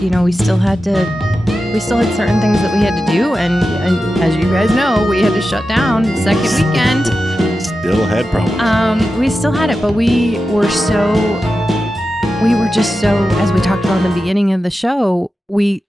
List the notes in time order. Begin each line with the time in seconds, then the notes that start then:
0.13 F3, kick, closed hi-hat
0.39 A2, kick, snare, closed hi-hat
0.53 closed hi-hat
0.67 F2, kick, closed hi-hat
0.93 D#2 D#5, snare
1.07 high tom
1.19 A1 D#5, mid tom
1.34 floor tom
1.47 A#1 F3 G#3 C#4 F4 G#4 A#4 F5, kick, snare, closed hi-hat
1.74 closed hi-hat
1.87 C#2 G#3 C#4 F4 A#4
2.00 F2 C#4 G#4 A#4 F5, snare, closed hi-hat
2.28 A#2 G#5, kick, closed hi-hat
2.54 F2, kick, snare, closed hi-hat
2.68 closed hi-hat
2.81 C#2 G#3 C#4 F4 A#4, kick, closed hi-hat
3.07 C#4 G#4 A#4 F5 A#5, snare, closed hi-hat
3.22 muted fingered electric bass stroke
3.34 C2 F#5, closed hi-hat
3.61 F#1 F3 F#3 A#3 C#4 F4 A#4, kick, snare, closed hi-hat
3.88 F5, closed hi-hat
4.02 A#1 F#3 C#4 F4 A4, closed hi-hat
4.08 A#4
4.15 C#2 C#4 F#4 A#4 F5, snare, closed hi-hat
4.42 F#2 D#5, kick, closed hi-hat
4.69 kick, snare, closed hi-hat
4.82 muted fingered electric bass stroke
4.95 C#2 F#3 C#4 F4 A4, kick, closed hi-hat
5.02 A#4
5.23 A#1 C#4 F#4 A#4 F5, snare, closed hi-hat
5.49 D2 C#5, closed hi-hat
5.76 D#2 D#3 F#3 C#4 D#4 F#4 A#4 D#5, kick, snare, closed hi-hat
6.04 F5, closed hi-hat
6.17 F#2 F#3 C#4 D#4 A#4
6.30 A#1 C#4 F#4 A#4 D#5, snare, closed hi-hat
6.58 D#3, kick, closed hi-hat
6.84 A#2 F#5, kick, snare, closed hi-hat
7.10 F#2 F#3 C#4 D#4 A#4, kick, closed hi-hat
7.37 F2 C#4 F#4 A#4 D#5 F5, snare, closed hi-hat
7.65 E2 D#5, closed hi-hat
7.92 F1 F3 A3 C4 D#4 A4, kick, snare, closed hi-hat
7.96 D#5
8.19 closed hi-hat
8.24 F5
8.32 A1 F3 C4 D#4 A4
8.46 C2 C4 F4 A4 D#5, snare, closed hi-hat
8.73 F2, kick, closed hi-hat
8.99 C2, kick, snare, closed hi-hat
9.13 closed hi-hat
9.26 F3 C4 D#4 A4 A5, muted fingered electric bass stroke, kick, closed hi-hat
9.39 A1
9.54 C4 F4 A4 D#5 F5, snare
9.72 snare
9.79 E1 D#5
9.89 floor tom
10.07 F1 F3 C4 D#4 F#4, kick, snare, crash
10.14 A4
10.33 C3 F3 A3 F4, closed hi-hat
10.48 closed hi-hat
10.61 C3 D#3 A3 C4 D#4 F4 A4 D#5, snare, closed hi-hat
10.74 F3 C4 D#4 A4
10.88 F1 F3 C4 D#4 A4, kick, closed hi-hat
10.98 E5
11.06 F5
11.15 F1 C3 F3 A3 F4, kick, snare, closed hi-hat
11.42 A1 F3 A3 D#4 A4, kick, closed hi-hat
11.46 A5
11.68 C4 F4 A4 D#5, snare, closed hi-hat
11.95 F1 A#5, closed hi-hat
12.23 A#1 F3 G#3 A#3 C#4 F4 A#4 G#5, kick, snare, closed hi-hat
12.49 F3 G#3 C#4 G#4, closed hi-hat
12.76 F3 A#3 C#4 F4 G#4 A#4 C#5 F5, snare, closed hi-hat
12.90 G#3 C#4 F4 C#5
13.04 G#1 F3 G#3 A#3 C#4 F4 G#4 A#4, kick, closed hi-hat
13.21 D#5
13.30 G#1 F3 G#3 C#4 G#4 C#5, kick, snare, closed hi-hat
13.44 closed hi-hat
13.57 A#1 C#3 F3 A#3 F4, kick, closed hi-hat
13.83 E1 A#2 D#3 G#3 D#4 F4 G#4 C#5 F5, snare, closed hi-hat
13.98 snare
14.11 F1, closed hi-hat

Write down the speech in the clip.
You know, we still had to we still had certain things that we had to do. And, and as you guys know, we had to shut down the We- second weekend. Still had problems. Um, we still had it, but we were so we were just so as we talked about in the beginning of the show, we